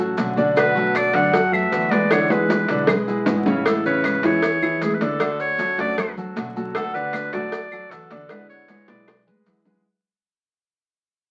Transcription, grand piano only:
0.00 F#3 F#4 A4
0.37 D3 D4 D5
0.76 F#3 F#4 A4
1.14 D3 D4 D5
1.33 F#3 F#4 A4
1.52 F#3 F#4 A4
1.92 G#3 G#4 B4
2.11 D3 D4 D5
2.30 G#3 G#4 B4
2.70 D3 D4 D5
2.89 G#3 G#4 B4
3.08 G#3 G#4 B4
3.46 C#3 C#4 C#5
3.85 C#3 C#4 C#5
4.24 E3 E4 G#4
4.62 E3 E4 G#4
5.01 D3 D4 D5
5.20 D3 D5
5.59 F#3 F#4 A4
5.79 F#3 F#4 A4
6.17 F#3 F#4 A4
6.56 F#3 F#4 A4
6.94 D3 D4 D5
7.34 F#3 F#4 A4
7.72 F#3 F#4 A4
8.11 D3 D4 D5
8.30 D3 D4 D5
8.69 G#3 G#4 B4
8.88 G#3 G#4 B4
9.27 G#3 G#4 B4
9.66 G#3 G#4 B4

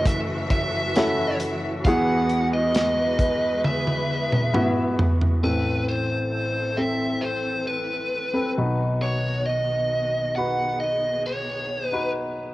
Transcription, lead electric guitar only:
0.07 E5
0.51 E5
1.85 F#5
2.54 D#5
3.65 E5
5.44 B4
5.89 C5
6.77 E5
7.21 C5
7.67 B4
9.02 C#5
9.46 D#5
10.36 F#5
10.80 D#5
11.26 C#5
11.87 B4

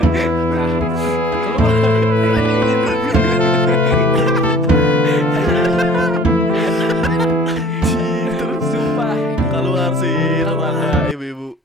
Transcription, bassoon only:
0.02 B3
0.82 B3
1.59 A3
2.35 B3
3.13 A3
4.69 B3
5.47 A3
6.25 A3
7.03 B3
7.82 A3
8.61 A3
9.38 G3
10.94 F3

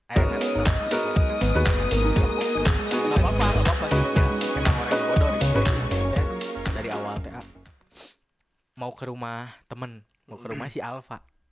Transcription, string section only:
0.16 B3 D#5 G#5 D#6
3.91 B4 C#6
5.91 A#4 F5

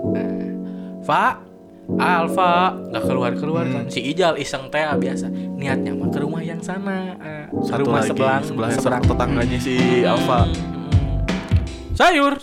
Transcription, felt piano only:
Already playing: G4 E5
0.03 F#3 A3 C#4 E4 G#4
0.10 A#3
1.88 F#3 A#3 C#4 E4 G#4
2.28 E4 C#5
2.52 F#4 D#5
2.91 E4 C#5
3.03 F#3 B3 C#4 D#4
3.07 A#4
4.91 F#3 B3 C#4 D#4 A#4
5.67 F#3 B3 C#4 D#4 G#4
6.02 F3 G#3 A#3 D#4
6.06 G4
7.52 D3 G#3 A#3 C4
7.56 G4
7.90 D3 G#3 A#3 C4 G4
8.65 D3 G#3 A#3 C4 G4
9.02 F3 C4 D4 E4 G4
9.76 F3 C4 D4 E4 G4
10.14 E3 C4 D4 E4
10.18 F3 G4

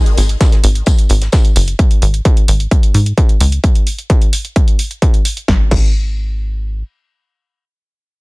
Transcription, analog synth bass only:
0.17 G#1
0.64 G#1
1.10 G#1
1.56 F#1
2.02 G#1
2.48 G#1
2.94 G#2
3.41 C#2
5.48 G#1
5.71 G#1

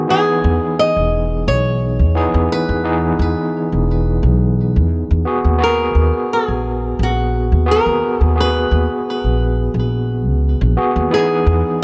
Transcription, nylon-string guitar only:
0.10 G#4
0.79 D#5
1.48 C#5
2.52 B4
5.63 A#4
6.33 G#4
7.03 F#4
7.71 A#4
8.23 G#4
8.40 B4
11.14 G#4

